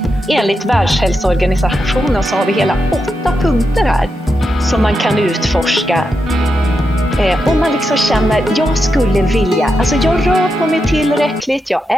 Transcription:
0.00 11.40 E3 medium
0.00 1.70 G#3 medium
0.00 1.69 A3 medium
0.00 4.05 F#5 medium
0.00 low conga medium
0.05 0.20 F#1 loud
0.05 kick loud
0.23 shaker medium
0.38 cross-stick medium
0.38 shaker medium
0.57 shaker soft
0.73 0.87 F#2 loud
0.73 kick medium
0.90 1.17 F#1 medium
0.90 low conga medium
0.90 shaker medium
1.06 shaker medium
1.24 1.68 F#1 medium
1.24 shaker soft
1.58 shaker medium
1.71 2.01 E1 medium
1.71 4.06 G3 medium
1.71 2.20 B3 medium
1.71 2.20 D4 medium
1.71 4.06 D4 medium
1.71 2.21 F#4 medium
1.71 2.22 G4 medium
1.71 kick loud
1.71 low conga medium
1.71 shaker medium
1.92 shaker soft
2.07 2.22 E1 medium
2.07 kick loud
2.21 4.05 B3 medium
2.21 4.06 D4 medium
2.25 4.07 F#4 medium
2.25 4.08 G4 medium
2.25 shaker medium
2.41 shaker medium
2.59 low conga medium
2.59 shaker soft
2.74 2.89 E1 loud
2.93 kick medium
2.93 shaker medium
3.08 cross-stick medium
3.08 shaker medium
3.26 4.04 E1 medium
3.26 shaker soft
3.41 low conga medium
3.60 shaker medium
3.76 shaker medium
3.94 shaker soft
4.09 7.10 C#3 medium
4.09 7.09 B3 medium
4.09 7.10 D#5 medium
4.27 4.71 C#2 loud
4.27 low conga medium
4.27 shaker medium
4.41 4.90 B3 medium
4.41 4.90 D#4 medium
4.41 4.91 E4 medium
4.41 4.91 G#4 medium
4.41 kick loud
4.41 shaker soft
4.61 shaker soft
4.76 4.91 C#2 medium
4.92 6.25 B3 medium
4.92 6.26 D#4 medium
4.92 shaker medium
4.96 6.27 E4 medium
4.96 6.28 G#4 medium
5.10 low conga medium
5.10 shaker medium
5.29 shaker soft
5.44 5.59 C#2 medium
5.44 kick loud
5.62 shaker medium
5.77 cross-stick medium
5.77 shaker soft
5.96 low conga medium
5.96 shaker soft
6.12 6.26 G#1 medium
6.12 kick medium
6.26 6.65 C#2 medium
6.26 7.07 B3 medium
6.26 7.08 D#4 medium
6.26 shaker medium
6.31 7.09 E4 medium
6.31 7.10 G#4 medium
6.46 shaker medium
6.63 6.76 B1 loud
6.63 shaker soft
6.78 7.06 B1 medium
6.78 low conga medium
6.98 shaker medium
7.11 7.40 F#1 medium
7.11 7.59 A3 medium
7.11 11.40 A3 medium
7.11 7.60 C#4 medium
7.11 7.60 E4 medium
7.11 11.40 G#4 medium
7.11 7.61 G#4 loud
7.11 11.40 F#5 medium
7.11 kick loud
7.11 shaker medium
7.31 shaker soft
7.46 7.61 F#1 medium
7.46 8.10 G#4 loud
7.46 kick loud
7.46 low conga medium
7.61 9.77 A3 medium
7.61 9.78 C#4 medium
7.61 shaker medium
7.66 9.79 E4 medium
7.66 9.80 G#4 medium
7.80 shaker medium
7.98 shaker soft
8.13 8.28 F#1 loud
8.13 8.49 F#4 medium
8.31 kick medium
8.31 low conga medium
8.31 shaker medium
8.47 9.46 E4 medium
8.47 cross-stick medium
8.47 shaker medium
8.65 9.43 F#1 loud
8.65 shaker soft
9.00 shaker medium
9.15 low conga medium
9.15 shaker medium
9.34 shaker soft
9.52 11.40 G#4 medium
9.67 10.11 F#1 loud
9.67 shaker medium
9.81 10.29 A3 medium
9.81 10.30 C#4 medium
9.81 10.30 E4 medium
9.81 10.31 G#4 loud
9.81 kick loud
9.81 shaker soft
10.01 low conga medium
10.01 shaker soft
10.16 10.31 F#1 medium
10.30 11.40 A3 medium
10.30 11.40 C#4 medium
10.35 11.40 E4 medium
10.35 11.40 G#4 medium
10.35 shaker medium
10.51 shaker soft
10.69 shaker soft
10.84 10.99 F#1 loud
10.84 kick loud
10.84 low conga medium
11.02 shaker medium
11.17 cross-stick medium
11.17 shaker medium
11.36 shaker soft

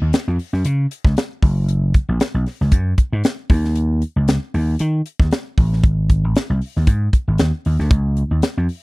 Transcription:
0.01 0.11 D#2 medium
0.13 snare loud
0.13 closed hi-hat medium
0.28 0.37 F2 medium
0.39 open hi-hat medium
0.53 0.62 F#2 medium
0.53 snare soft
0.65 0.85 C#3 loud
0.65 closed hi-hat loud
0.91 closed hi-hat medium
1.04 1.14 C#2 medium
1.04 kick medium
1.04 snare soft
1.17 snare loud
1.17 closed hi-hat medium
1.43 1.94 F#1 medium
1.43 kick loud
1.43 open hi-hat medium
1.69 closed hi-hat medium
1.94 kick medium
1.94 closed hi-hat medium
2.09 2.18 A#1 medium
2.20 snare loud
2.20 closed hi-hat medium
2.34 2.44 B1 medium
2.46 snare soft
2.46 open hi-hat medium
2.61 2.70 C#2 medium
2.61 snare soft
2.72 2.93 F#2 loud
2.72 kick medium
2.72 closed hi-hat loud
2.98 kick medium
2.98 closed hi-hat medium
3.12 3.22 G#2 loud
3.24 snare loud
3.24 closed hi-hat medium
3.50 4.02 D#2 loud
3.50 kick loud
3.50 open hi-hat medium
3.65 snare soft
3.76 closed hi-hat medium
4.02 closed hi-hat medium
4.16 4.36 C#2 medium
4.28 snare loud
4.28 closed hi-hat medium
4.54 4.74 D#2 medium
4.54 open hi-hat medium
4.79 5.00 D#3 loud
4.79 closed hi-hat loud
5.06 closed hi-hat medium
5.20 5.29 D#2 medium
5.20 kick medium
5.20 snare soft
5.31 snare loud
5.31 closed hi-hat medium
5.58 5.84 A1 medium
5.58 kick loud
5.58 open hi-hat medium
5.73 snare soft
5.83 6.24 G#1 loud
5.83 kick loud
5.83 closed hi-hat medium
6.10 kick medium
6.10 closed hi-hat medium
6.24 6.33 A1 medium
6.36 snare loud
6.36 closed hi-hat medium
6.50 6.59 C2 medium
6.61 open hi-hat medium
6.76 6.85 D#2 medium
6.76 snare soft
6.87 7.08 G#2 loud
6.87 kick medium
6.87 closed hi-hat loud
7.13 kick medium
7.13 closed hi-hat medium
7.28 7.37 G#1 medium
7.38 7.50 D#2 medium
7.38 snare loud
7.38 closed hi-hat medium
7.65 7.76 D#2 medium
7.65 open hi-hat medium
7.79 7.88 D2 medium
7.79 snare soft
7.91 8.22 C#2 loud
7.91 kick loud
7.91 closed hi-hat medium
8.17 closed hi-hat medium
8.31 8.40 D#2 medium
8.42 snare loud
8.42 closed hi-hat medium
8.57 8.66 F2 medium
8.69 open hi-hat medium

